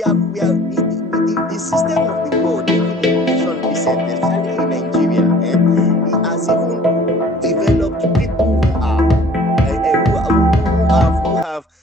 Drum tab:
BD |--------|--------|--------|--------|

BD |o-o-o-o-|o-o-o-o-|